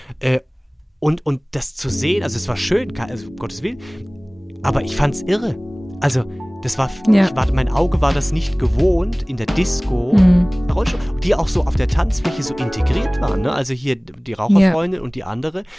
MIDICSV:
0, 0, Header, 1, 5, 480
1, 0, Start_track
1, 0, Key_signature, 3, "minor"
1, 0, Tempo, 689655
1, 1322, Time_signature, 4, 2, 24, 8
1, 9452, End_track
2, 0, Start_track
2, 0, Title_t, "Kalimba"
2, 0, Program_c, 0, 108
2, 9244, Note_on_c, 0, 69, 69
2, 9452, Note_off_c, 0, 69, 0
2, 9452, End_track
3, 0, Start_track
3, 0, Title_t, "Synth keys"
3, 0, Program_c, 1, 88
3, 1304, Note_on_c, 1, 42, 64
3, 1319, Note_on_c, 1, 57, 62
3, 1331, Note_on_c, 1, 61, 63
3, 1343, Note_on_c, 1, 64, 57
3, 1359, Note_on_c, 1, 68, 75
3, 1469, Control_c, 1, 64, 127
3, 3205, Note_off_c, 1, 42, 0
3, 3213, Note_off_c, 1, 57, 0
3, 3219, Note_off_c, 1, 61, 0
3, 3224, Note_on_c, 1, 42, 66
3, 3225, Note_off_c, 1, 64, 0
3, 3232, Note_off_c, 1, 68, 0
3, 3237, Note_on_c, 1, 57, 61
3, 3251, Note_on_c, 1, 61, 65
3, 3267, Note_on_c, 1, 64, 63
3, 3278, Note_on_c, 1, 66, 78
3, 4454, Note_on_c, 1, 81, 60
3, 4671, Note_off_c, 1, 81, 0
3, 4694, Note_on_c, 1, 78, 65
3, 4885, Note_off_c, 1, 42, 0
3, 4891, Note_off_c, 1, 57, 0
3, 4899, Note_off_c, 1, 61, 0
3, 4905, Note_on_c, 1, 57, 65
3, 4906, Note_off_c, 1, 64, 0
3, 4911, Note_off_c, 1, 78, 0
3, 4912, Note_off_c, 1, 66, 0
3, 4922, Note_on_c, 1, 61, 59
3, 4931, Control_c, 1, 64, 0
3, 4933, Note_on_c, 1, 73, 67
3, 4939, Note_on_c, 1, 64, 64
3, 4960, Note_on_c, 1, 65, 61
3, 4992, Note_off_c, 1, 65, 0
3, 5006, Note_on_c, 1, 66, 72
3, 5047, Control_c, 1, 64, 127
3, 5151, Note_off_c, 1, 73, 0
3, 6565, Note_off_c, 1, 57, 0
3, 6574, Note_off_c, 1, 61, 0
3, 6582, Note_off_c, 1, 64, 0
3, 6599, Note_on_c, 1, 57, 74
3, 6609, Control_c, 1, 64, 0
3, 6610, Note_on_c, 1, 60, 66
3, 6615, Note_on_c, 1, 63, 64
3, 6616, Note_off_c, 1, 66, 0
3, 6627, Note_on_c, 1, 67, 77
3, 6737, Control_c, 1, 64, 127
3, 7057, Note_off_c, 1, 57, 0
3, 7065, Note_on_c, 1, 57, 72
3, 7081, Note_on_c, 1, 59, 58
3, 7086, Note_off_c, 1, 60, 0
3, 7088, Note_off_c, 1, 63, 0
3, 7089, Control_c, 1, 64, 0
3, 7094, Note_off_c, 1, 67, 0
3, 7102, Note_on_c, 1, 62, 58
3, 7118, Note_on_c, 1, 66, 74
3, 7215, Control_c, 1, 64, 127
3, 8504, Note_off_c, 1, 62, 0
3, 8512, Note_off_c, 1, 66, 0
3, 8533, Note_on_c, 1, 76, 69
3, 8535, Note_on_c, 1, 66, 63
3, 8539, Note_on_c, 1, 61, 52
3, 8657, Note_off_c, 1, 66, 0
3, 8659, Note_off_c, 1, 61, 0
3, 8670, Note_on_c, 1, 69, 68
3, 8675, Note_on_c, 1, 64, 55
3, 8751, Note_off_c, 1, 76, 0
3, 8764, Note_off_c, 1, 69, 0
3, 8766, Note_off_c, 1, 64, 0
3, 8773, Note_on_c, 1, 73, 62
3, 8773, Note_on_c, 1, 78, 64
3, 8776, Note_on_c, 1, 68, 57
3, 8895, Note_off_c, 1, 73, 0
3, 8897, Note_off_c, 1, 68, 0
3, 8907, Note_on_c, 1, 71, 59
3, 8910, Note_on_c, 1, 66, 46
3, 8965, Note_off_c, 1, 57, 0
3, 8973, Note_off_c, 1, 59, 0
3, 8989, Note_on_c, 1, 57, 76
3, 8991, Note_off_c, 1, 78, 0
3, 9006, Note_on_c, 1, 61, 65
3, 9012, Control_c, 1, 64, 0
3, 9022, Note_on_c, 1, 64, 65
3, 9041, Note_on_c, 1, 67, 69
3, 9072, Note_off_c, 1, 67, 0
3, 9086, Note_on_c, 1, 80, 81
3, 9122, Control_c, 1, 64, 127
3, 9130, Note_off_c, 1, 71, 0
3, 9132, Note_off_c, 1, 66, 0
3, 9452, Note_off_c, 1, 57, 0
3, 9452, Note_off_c, 1, 61, 0
3, 9452, Note_off_c, 1, 64, 0
3, 9452, Note_off_c, 1, 80, 0
3, 9452, End_track
4, 0, Start_track
4, 0, Title_t, "Sub bass"
4, 0, Program_c, 2, 38
4, 5161, Note_on_c, 2, 30, 91
4, 5988, Note_off_c, 2, 30, 0
4, 6013, Note_on_c, 2, 28, 86
4, 6423, Note_off_c, 2, 28, 0
4, 6605, Note_on_c, 2, 29, 93
4, 6808, Note_off_c, 2, 29, 0
4, 6848, Note_on_c, 2, 31, 85
4, 6960, Note_off_c, 2, 31, 0
4, 7080, Note_on_c, 2, 28, 98
4, 7908, Note_off_c, 2, 28, 0
4, 7941, Note_on_c, 2, 28, 85
4, 8233, Note_off_c, 2, 28, 0
4, 8301, Note_on_c, 2, 30, 82
4, 8497, Note_off_c, 2, 30, 0
4, 8903, Note_on_c, 2, 37, 84
4, 8990, Note_off_c, 2, 37, 0
4, 9011, Note_on_c, 2, 30, 94
4, 9326, Note_off_c, 2, 30, 0
4, 9452, End_track
5, 0, Start_track
5, 0, Title_t, "Drums"
5, 5159, Note_on_c, 9, 36, 106
5, 5166, Note_on_c, 9, 42, 71
5, 5228, Note_off_c, 9, 36, 0
5, 5236, Note_off_c, 9, 42, 0
5, 5405, Note_on_c, 9, 42, 51
5, 5475, Note_off_c, 9, 42, 0
5, 5525, Note_on_c, 9, 36, 84
5, 5594, Note_off_c, 9, 36, 0
5, 5637, Note_on_c, 9, 42, 77
5, 5645, Note_on_c, 9, 38, 94
5, 5645, Note_on_c, 9, 39, 73
5, 5707, Note_off_c, 9, 42, 0
5, 5714, Note_off_c, 9, 39, 0
5, 5715, Note_off_c, 9, 38, 0
5, 5891, Note_on_c, 9, 42, 64
5, 5960, Note_off_c, 9, 42, 0
5, 6010, Note_on_c, 9, 36, 84
5, 6021, Note_on_c, 9, 42, 43
5, 6080, Note_off_c, 9, 36, 0
5, 6091, Note_off_c, 9, 42, 0
5, 6120, Note_on_c, 9, 42, 65
5, 6122, Note_on_c, 9, 36, 87
5, 6189, Note_off_c, 9, 42, 0
5, 6191, Note_off_c, 9, 36, 0
5, 6352, Note_on_c, 9, 42, 55
5, 6422, Note_off_c, 9, 42, 0
5, 6603, Note_on_c, 9, 38, 103
5, 6603, Note_on_c, 9, 39, 82
5, 6607, Note_on_c, 9, 42, 75
5, 6672, Note_off_c, 9, 39, 0
5, 6673, Note_off_c, 9, 38, 0
5, 6677, Note_off_c, 9, 42, 0
5, 6835, Note_on_c, 9, 42, 64
5, 6905, Note_off_c, 9, 42, 0
5, 7077, Note_on_c, 9, 36, 109
5, 7085, Note_on_c, 9, 42, 72
5, 7147, Note_off_c, 9, 36, 0
5, 7155, Note_off_c, 9, 42, 0
5, 7322, Note_on_c, 9, 42, 48
5, 7392, Note_off_c, 9, 42, 0
5, 7443, Note_on_c, 9, 36, 92
5, 7512, Note_off_c, 9, 36, 0
5, 7558, Note_on_c, 9, 42, 75
5, 7565, Note_on_c, 9, 39, 76
5, 7566, Note_on_c, 9, 38, 93
5, 7627, Note_off_c, 9, 42, 0
5, 7635, Note_off_c, 9, 39, 0
5, 7636, Note_off_c, 9, 38, 0
5, 7810, Note_on_c, 9, 42, 60
5, 7879, Note_off_c, 9, 42, 0
5, 8040, Note_on_c, 9, 42, 73
5, 8041, Note_on_c, 9, 36, 87
5, 8110, Note_off_c, 9, 42, 0
5, 8111, Note_off_c, 9, 36, 0
5, 8181, Note_on_c, 9, 36, 87
5, 8250, Note_off_c, 9, 36, 0
5, 8276, Note_on_c, 9, 42, 58
5, 8298, Note_on_c, 9, 36, 84
5, 8346, Note_off_c, 9, 42, 0
5, 8367, Note_off_c, 9, 36, 0
5, 8424, Note_on_c, 9, 42, 42
5, 8493, Note_off_c, 9, 42, 0
5, 8528, Note_on_c, 9, 38, 95
5, 8528, Note_on_c, 9, 39, 88
5, 8532, Note_on_c, 9, 42, 74
5, 8597, Note_off_c, 9, 39, 0
5, 8598, Note_off_c, 9, 38, 0
5, 8602, Note_off_c, 9, 42, 0
5, 8755, Note_on_c, 9, 42, 65
5, 8824, Note_off_c, 9, 42, 0
5, 9002, Note_on_c, 9, 42, 72
5, 9071, Note_off_c, 9, 42, 0
5, 9242, Note_on_c, 9, 42, 53
5, 9311, Note_off_c, 9, 42, 0
5, 9452, End_track
0, 0, End_of_file